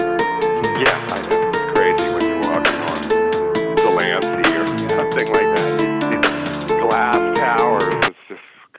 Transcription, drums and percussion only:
0.19 closed hi-hat medium
0.41 closed hi-hat medium
0.64 closed hi-hat medium
0.86 snare loud
0.86 clap loud
0.86 closed hi-hat medium
1.09 closed hi-hat medium
1.16 closed hi-hat medium
1.24 closed hi-hat soft
1.31 closed hi-hat medium
1.53 closed hi-hat medium
1.76 closed hi-hat medium
1.98 open hi-hat medium
2.20 closed hi-hat medium
2.43 closed hi-hat medium
2.65 snare loud
2.65 clap loud
2.65 closed hi-hat medium
2.88 closed hi-hat medium
2.95 closed hi-hat medium
3.03 closed hi-hat medium
3.10 closed hi-hat medium
3.32 closed hi-hat medium
3.55 closed hi-hat medium
3.77 open hi-hat medium
4.00 closed hi-hat medium
4.22 closed hi-hat medium
4.44 snare loud
4.44 clap loud
4.44 closed hi-hat medium
4.67 closed hi-hat medium
4.78 closed hi-hat medium
4.89 closed hi-hat medium
5.12 closed hi-hat soft
5.19 closed hi-hat medium
5.26 closed hi-hat medium
5.34 closed hi-hat medium
5.56 open hi-hat medium
5.79 closed hi-hat medium
6.01 closed hi-hat medium
6.23 snare loud
6.23 clap loud
6.23 closed hi-hat medium
6.46 closed hi-hat medium
6.53 closed hi-hat medium
6.61 closed hi-hat soft
6.68 closed hi-hat medium
6.91 closed hi-hat medium
7.13 closed hi-hat medium
7.36 closed hi-hat medium
7.58 closed hi-hat medium
7.80 closed hi-hat medium
8.03 snare loud
8.03 clap loud
8.03 closed hi-hat medium

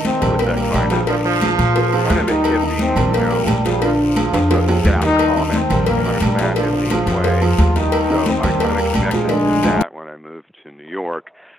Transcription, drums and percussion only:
0.05 cowbell medium
0.05 high conga loud
0.05 short guiro medium
0.22 cowbell medium
0.22 high conga soft
0.22 low conga medium
0.22 low agogo loud
0.22 short guiro medium
0.39 cowbell loud
0.39 high conga soft
0.39 low agogo medium
0.39 long guiro medium
0.56 high conga soft
0.56 low agogo medium
0.73 cowbell medium
0.73 high conga medium
0.73 low timbale medium
0.73 low agogo loud
0.73 short guiro medium
0.90 cowbell medium
0.90 short guiro medium
1.07 cowbell loud
1.07 high conga soft
1.07 low agogo medium
1.07 long guiro medium
1.25 high conga soft
1.41 cowbell medium
1.41 high conga loud
1.41 low agogo loud
1.41 short guiro medium
1.58 cowbell medium
1.58 high conga soft
1.58 low agogo medium
1.58 short guiro medium
1.76 cowbell loud
1.76 high conga soft
1.76 long guiro medium
1.93 high conga soft
1.93 low agogo loud
2.10 cowbell medium
2.10 high conga loud
2.10 low timbale medium
2.10 low agogo medium
2.10 short guiro medium
2.27 cowbell medium
2.27 short guiro medium
2.44 cowbell medium
2.44 high conga soft
2.44 low agogo loud
2.44 long guiro medium
2.61 high conga soft
2.61 low agogo medium
2.79 cowbell medium
2.79 high conga loud
2.79 short guiro medium
2.96 cowbell medium
2.96 high conga soft
2.96 low conga medium
2.96 low agogo loud
2.96 short guiro medium
3.13 cowbell loud
3.13 high conga soft
3.13 low agogo medium
3.13 long guiro medium
3.31 high conga soft
3.31 low agogo medium
3.47 cowbell medium
3.47 high conga medium
3.47 low timbale medium
3.47 low agogo loud
3.47 short guiro medium
3.65 cowbell medium
3.65 short guiro medium
3.82 cowbell loud
3.82 high conga soft
3.82 low agogo loud
3.82 long guiro medium
4.00 high conga soft
4.16 cowbell medium
4.16 high conga loud
4.16 low agogo loud
4.16 short guiro medium
4.34 cowbell medium
4.34 high conga soft
4.34 high timbale medium
4.34 low agogo medium
4.34 short guiro medium
4.50 cowbell loud
4.50 high conga soft
4.50 high timbale loud
4.50 long guiro medium
4.68 high conga soft
4.68 low timbale loud
4.68 low agogo loud
4.85 cowbell medium
4.85 high conga medium
4.85 low agogo medium
4.85 short guiro medium
5.01 cowbell medium
5.01 low timbale medium
5.01 short guiro medium
5.19 cowbell loud
5.19 high conga soft
5.19 low agogo loud
5.19 long guiro medium
5.36 high conga soft
5.36 low agogo loud
5.53 cowbell medium
5.53 high conga loud
5.53 short guiro medium
5.70 cowbell medium
5.70 high conga soft
5.70 low conga medium
5.70 low agogo loud
5.70 short guiro medium
5.86 cowbell loud
5.86 high conga soft
5.86 low conga medium
5.86 low agogo medium
5.86 long guiro medium
6.05 high conga soft
6.05 low agogo medium
6.21 cowbell medium
6.21 high conga loud
6.21 low timbale medium
6.21 low agogo loud
6.21 short guiro medium
6.39 cowbell medium
6.39 short guiro medium
6.56 cowbell loud
6.56 high conga soft
6.56 low agogo medium
6.56 long guiro medium
6.73 high conga soft
6.90 cowbell medium
6.90 high conga loud
6.90 low agogo loud
6.90 short guiro medium
7.07 cowbell medium
7.07 high conga soft
7.07 low agogo medium
7.07 short guiro medium
7.24 cowbell loud
7.24 high conga soft
7.24 long guiro medium
7.42 high conga soft
7.42 low agogo loud
7.58 cowbell medium
7.58 high conga medium
7.58 low timbale medium
7.58 low agogo medium
7.58 short guiro medium
7.76 cowbell medium
7.76 short guiro medium
7.92 cowbell loud
7.92 high conga soft
7.92 low agogo loud
7.92 long guiro medium
8.09 high conga soft
8.09 low agogo medium
8.26 cowbell medium
8.26 high conga loud
8.26 short guiro medium
8.43 cowbell medium
8.43 high conga soft
8.43 low conga medium
8.43 low agogo loud
8.43 short guiro medium
8.60 cowbell loud
8.60 high conga soft
8.60 low agogo loud
8.60 long guiro medium
8.79 low agogo medium
8.94 cowbell medium
8.94 high conga loud
8.94 low agogo loud
8.94 short guiro medium
9.11 cowbell medium
9.11 high conga medium
9.11 short guiro medium
9.29 cowbell loud
9.29 high conga medium
9.29 low agogo medium
9.29 long guiro medium
9.53 high conga medium
9.63 cowbell medium
9.63 high conga medium
9.63 low agogo loud
9.63 short guiro medium
9.76 high conga medium

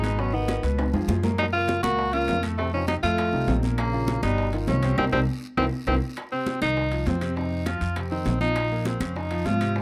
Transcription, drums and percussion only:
0.04 high bongo soft
0.04 high conga medium
0.04 high timbale medium
0.04 short guiro medium
0.04 claves medium
0.19 high bongo medium
0.19 high conga soft
0.19 long guiro medium
0.33 high conga soft
0.48 high bongo medium
0.48 high conga medium
0.48 high timbale medium
0.48 low timbale medium
0.48 short guiro medium
0.48 claves medium
0.63 high bongo soft
0.63 high conga soft
0.63 high timbale medium
0.63 short guiro medium
0.78 high bongo medium
0.78 high conga medium
0.78 high timbale loud
0.78 long guiro medium
0.78 claves medium
0.94 high bongo soft
0.94 low conga medium
0.94 high timbale medium
1.08 high bongo soft
1.08 low bongo medium
1.08 low conga medium
1.08 low timbale medium
1.08 short guiro medium
1.23 high bongo soft
1.23 low conga medium
1.23 low timbale medium
1.23 short guiro medium
1.38 high bongo medium
1.38 high conga soft
1.38 high timbale medium
1.38 long guiro medium
1.38 claves medium
1.54 high conga soft
1.68 high bongo medium
1.68 high conga medium
1.68 high timbale medium
1.68 low timbale medium
1.68 short guiro medium
1.83 high bongo soft
1.83 high conga loud
1.83 high timbale medium
1.83 short guiro medium
1.83 claves medium
1.98 high bongo medium
1.98 high conga soft
1.98 long guiro medium
2.13 high bongo soft
2.13 high conga soft
2.13 high timbale medium
2.28 high bongo soft
2.28 low bongo medium
2.28 high conga medium
2.28 high timbale medium
2.28 low timbale medium
2.28 short guiro medium
2.43 high bongo soft
2.43 high conga medium
2.43 high timbale medium
2.43 short guiro medium
2.43 claves medium
2.58 high bongo medium
2.58 high conga soft
2.58 long guiro medium
2.73 high conga soft
2.88 high bongo medium
2.88 high conga loud
2.88 high timbale medium
2.88 low timbale medium
2.88 short guiro medium
2.88 claves medium
3.03 high bongo soft
3.03 high conga soft
3.03 high timbale medium
3.03 short guiro medium
3.18 high bongo medium
3.18 high conga soft
3.18 high timbale medium
3.18 long guiro medium
3.18 claves medium
3.33 high bongo soft
3.33 high conga soft
3.48 high bongo soft
3.48 low bongo medium
3.48 high conga medium
3.48 high timbale medium
3.48 low timbale medium
3.48 short guiro medium
3.63 high bongo soft
3.63 high conga medium
3.63 short guiro medium
3.78 high bongo medium
3.78 high conga soft
3.78 high timbale medium
3.78 long guiro medium
3.78 claves medium
3.93 high conga soft
4.08 high bongo medium
4.08 high conga medium
4.08 high timbale medium
4.08 low timbale medium
4.08 short guiro medium
4.23 high bongo soft
4.23 high conga loud
4.23 high timbale medium
4.23 short guiro medium
4.23 claves medium
4.38 high bongo medium
4.38 high conga soft
4.38 long guiro medium
4.53 high bongo soft
4.53 high conga soft
4.53 high timbale medium
4.67 high bongo soft
4.67 low bongo medium
4.67 high conga medium
4.67 high timbale medium
4.67 low timbale medium
4.67 short guiro medium
4.83 high bongo soft
4.83 high conga medium
4.83 high timbale loud
4.83 short guiro medium
4.83 claves medium
4.98 high bongo loud
4.98 high conga loud
4.98 high timbale loud
4.98 long guiro loud
4.98 claves loud
5.12 high bongo loud
5.12 high conga loud
5.12 high timbale medium
5.12 long guiro medium
5.12 claves loud
5.57 high bongo medium
5.57 high conga loud
5.57 high timbale loud
5.57 long guiro loud
5.57 claves medium
5.87 high bongo medium
5.87 high conga medium
5.87 high timbale medium
5.87 long guiro medium
5.87 claves medium
6.17 high bongo medium
6.17 high conga soft
6.17 high timbale medium
6.17 long guiro medium
6.17 claves medium
6.32 high conga soft
6.46 high bongo medium
6.46 high conga medium
6.46 high timbale medium
6.46 low timbale medium
6.46 short guiro medium
6.62 high bongo soft
6.62 high conga loud
6.62 high timbale medium
6.62 short guiro medium
6.62 claves medium
6.77 high bongo medium
6.77 high conga soft
6.77 long guiro medium
6.92 high bongo soft
6.92 high conga soft
6.92 high timbale medium
7.06 high bongo soft
7.06 low bongo medium
7.06 high conga medium
7.06 high timbale medium
7.06 low timbale medium
7.06 short guiro medium
7.21 high bongo soft
7.21 high conga medium
7.21 high timbale medium
7.21 short guiro medium
7.21 claves medium
7.36 high bongo medium
7.36 high conga soft
7.36 long guiro medium
7.52 high conga soft
7.66 high bongo medium
7.66 high conga medium
7.66 high timbale medium
7.66 low timbale medium
7.66 short guiro medium
7.66 claves medium
7.81 high bongo soft
7.81 high conga soft
7.81 high timbale medium
7.81 short guiro medium
7.96 high bongo medium
7.96 high conga soft
7.96 high timbale medium
7.96 long guiro medium
7.96 claves medium
8.11 high bongo soft
8.11 high conga soft
8.26 high bongo soft
8.26 low bongo medium
8.26 high conga medium
8.26 high timbale medium
8.26 low timbale medium
8.26 short guiro medium
8.41 high bongo soft
8.41 high conga medium
8.41 short guiro medium
8.56 high bongo medium
8.56 high conga soft
8.56 high timbale medium
8.56 long guiro medium
8.56 claves medium
8.71 high conga soft
8.85 high bongo medium
8.85 high conga medium
8.85 high timbale medium
8.85 low timbale medium
8.85 short guiro medium
9.01 high bongo soft
9.01 high conga loud
9.01 high timbale medium
9.01 short guiro medium
9.01 claves medium
9.16 high bongo medium
9.16 high conga soft
9.16 long guiro medium
9.31 high bongo soft
9.31 high conga soft
9.31 high timbale medium
9.45 high bongo soft
9.45 low bongo medium
9.45 high conga medium
9.45 high timbale medium
9.45 low timbale medium
9.45 short guiro medium
9.61 high bongo soft
9.61 high timbale medium
9.61 short guiro medium
9.61 claves medium
9.76 high bongo medium
9.76 high conga soft
9.76 long guiro medium

